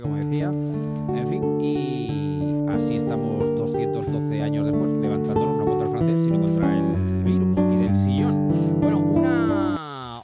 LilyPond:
\new Staff \with { instrumentName = "Nylon-string guitar" } { \time 6/8 \key d \major \tempo 4. = 61 << { r2 a'4 | r2 bes'4 | r2 a'4 | r4 cis'8 r4 d'8 |
r2 e'4 | } \\ { d8 d'8 a8 fis'4 fis'8 | d8 d'8 bes8 g'4 g'8 | d8 d'8 a8 fis'4 fis'8 | e8 g8 g8 fis,8 fis8 fis8 |
g,8 d8 e8 d'4 d'8 | } >> }